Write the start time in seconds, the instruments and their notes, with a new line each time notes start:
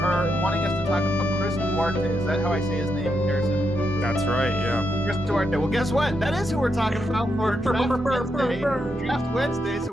Already playing: double bass G1, felt piano G2 E4 G4 B4 C5 D5, cello E3, ambient pad C4 G4 E5, violin D5
0.13 felt piano C5 E5, violin E5
0.33 synth pluck C4
0.51 synth pluck E4, felt piano E4
0.69 synth pluck E4
0.87 felt piano G2 D5, cello F#3, ambient pad D4 F#4 D5, synth pluck G4, violin D5
1.24 felt piano D4, synth pluck D5
1.42 synth pluck G4
1.59 felt piano F#4 E5, violin E5, synth pluck F#5
1.78 synth pluck D5
1.96 felt piano D4 B4, synth pluck G4, violin B4
2.32 felt piano B4
2.51 synth pluck G4
2.68 felt piano D4, synth pluck B4
2.88 synth pluck B4
3.05 double bass G1, felt piano G2 C5, synth pluck D4, violin C5
3.42 felt piano D4, synth pluck A4
3.60 synth pluck D4
3.78 felt piano F#4 D5, synth pluck C5, violin D5
3.97 synth pluck A4
4.15 felt piano D4 E5, synth pluck D4, violin E5
4.53 felt piano A4
4.72 synth pluck D4
4.90 felt piano D4, synth pluck F#4
5.12 synth pluck F#4
5.30 felt piano G2 B4, cello E3, ambient pad B3 G4 E5, synth pluck E4, violin B4
5.70 felt piano B3, synth pluck B4
5.91 synth pluck E4
6.10 felt piano E4, synth pluck E5
6.30 synth pluck B4
6.49 cello A3, felt piano B3, synth pluck E4
6.87 felt piano B4
7.08 synth pluck E4
7.26 felt piano B3, synth pluck G4
7.46 synth pluck G4
7.64 double bass E1, felt piano E2, cello B3, ambient pad E4 B4 E5
8.02 felt piano G3
8.39 felt piano F#3, cello C4
8.74 felt piano G3, cello D4, violin G4
9.11 felt piano B2, cello E4
9.48 felt piano G3
9.82 double bass G1, felt piano G2, cello D4, violin B4, ambient pad D5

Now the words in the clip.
are wanting us to talk about Chris Duarte. Is that how I say his name, Harrison? That's right. Yeah. Chris Duarte. Well, guess what? That is who we're talking about for Draft Wednesday. Draft Wednesday. So